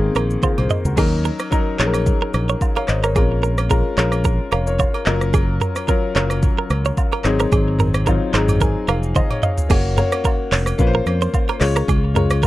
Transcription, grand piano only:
0.00 0.82 D#3 medium
0.00 0.82 A#3 medium
0.00 0.86 C4 medium
0.00 0.41 G#4 loud
0.43 0.57 F4 medium
0.43 0.56 G#4 medium
0.58 0.84 G#4 medium
0.58 0.84 C5 medium
0.85 1.11 F#4 medium
0.85 0.97 A#4 medium
0.96 1.44 F#3 medium
0.96 1.44 C#4 medium
0.96 1.45 D#4 medium
0.96 1.45 A#4 medium
1.50 1.75 F#3 medium
1.50 1.75 C#4 medium
1.50 1.76 D#4 medium
1.50 1.76 A#4 medium
1.78 2.72 F#3 medium
1.78 2.73 C#4 medium
1.78 2.73 D#4 medium
1.78 1.87 G#4 medium
1.86 2.65 A#4 medium
2.76 2.88 C#5 medium
2.76 2.88 F5 medium
2.88 3.03 C5 medium
2.88 3.03 D#5 medium
3.04 3.15 A#4 medium
3.04 3.29 C#5 medium
3.14 3.62 G#3 medium
3.14 3.23 C4 medium
3.14 3.63 F4 medium
3.14 3.63 A#4 medium
3.22 3.66 C#4 medium
3.69 3.93 G#3 medium
3.69 3.93 C#4 medium
3.69 3.94 F4 medium
3.69 3.94 A#4 medium
3.96 4.91 G#3 medium
3.96 4.91 C#4 medium
3.96 4.92 F4 medium
3.96 4.53 A#4 medium
4.52 4.65 C#5 medium
4.52 4.66 F5 medium
4.67 4.92 A#4 medium
4.67 4.93 C#5 medium
4.94 5.06 A#4 medium
5.05 5.77 F#3 medium
5.05 5.77 C#4 medium
5.05 5.78 F4 medium
5.05 5.78 A#4 loud
5.87 6.11 F#3 medium
5.87 6.12 C#4 medium
5.87 6.12 F4 medium
5.87 6.13 A#4 medium
6.14 7.09 F#3 medium
6.14 7.09 C#4 medium
6.14 7.10 F4 medium
6.14 7.10 A#4 medium
7.24 7.95 F#3 medium
7.24 7.95 C4 medium
7.24 7.96 D#4 medium
7.24 7.96 G#4 loud
8.05 8.29 F#3 medium
8.05 8.30 C4 medium
8.05 8.30 D#4 medium
8.05 8.31 F4 medium
8.32 9.27 F#3 medium
8.32 9.28 C4 medium
8.32 9.28 D#4 medium
8.32 9.28 G#4 medium
8.32 8.59 A#5 medium
8.61 8.86 G#5 medium
8.88 9.14 F5 medium
9.16 9.30 D#5 medium
9.31 9.42 C#5 medium
9.43 9.68 F5 medium
9.69 9.93 A#3 medium
9.69 9.94 C#4 medium
9.69 9.94 F#4 medium
9.69 9.94 C#5 medium
9.96 10.76 A#3 medium
9.96 10.77 C#4 medium
9.96 10.79 F#4 medium
9.96 10.80 C#5 medium
10.78 11.49 A#3 medium
10.78 11.50 C#4 medium
10.78 11.50 F4 medium
10.78 10.87 B4 medium
10.87 11.54 C5 loud
11.59 12.07 G#3 medium
11.59 12.08 C#4 medium
11.59 12.08 F4 medium
11.59 12.09 C#5 loud
12.14 12.46 G#3 medium
12.14 12.46 C#4 medium
12.14 12.46 F4 medium
12.14 12.46 C#5 medium

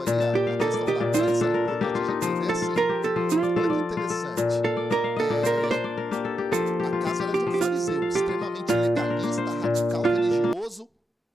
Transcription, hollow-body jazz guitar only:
0.35 0.60 G4 medium
0.61 0.88 A4 loud
0.88 1.13 G4 medium
1.14 1.64 F4 medium
2.49 2.77 A4 medium
2.77 3.04 A#4 loud
3.04 3.29 A4 medium
3.32 3.81 F4 medium
4.64 4.92 A4 medium
4.92 5.19 A#4 loud
5.20 5.46 A4 loud
5.46 5.96 A#4 medium
5.64 5.70 D5 medium
5.71 6.48 C5 loud
6.53 7.03 A4 medium
7.34 7.53 G4 medium
7.54 7.61 G4 medium
7.61 8.17 F4 medium
8.15 8.71 G4 medium
8.70 8.95 F4 medium
8.96 10.00 D4 medium
10.05 10.53 F4 medium

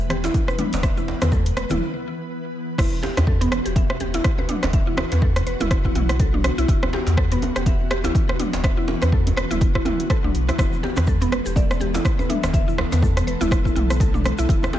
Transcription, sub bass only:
0.00 0.29 E1 medium
0.73 1.14 E1 loud
1.22 1.51 E2 loud
1.56 1.64 E1 loud
1.70 1.81 E1 medium
2.78 2.86 E1 loud
3.17 3.46 E2 loud
3.52 3.60 E1 loud
3.66 4.19 E1 medium
4.63 5.04 E1 loud
5.12 5.41 E2 loud
5.46 5.55 E1 loud
5.60 5.90 E1 medium
5.95 6.51 B1 medium
6.58 6.65 B1 medium
6.68 6.77 E1 loud
7.07 7.36 E2 loud
7.42 7.50 E1 loud
7.56 8.09 E1 medium
8.53 8.95 E1 loud
9.02 9.31 E2 loud
9.37 9.45 E1 loud
9.51 9.80 E1 medium
10.24 10.31 B1 loud
10.34 10.51 B1 medium
10.58 10.67 E1 loud
10.97 11.26 E2 loud
11.31 11.40 E1 loud
11.46 11.99 E1 medium
12.43 12.85 E1 loud
12.92 13.22 E2 loud
13.27 13.35 E1 loud
13.41 13.70 E1 medium
13.76 14.31 B1 medium
14.39 14.46 B1 medium
14.49 14.57 E1 loud

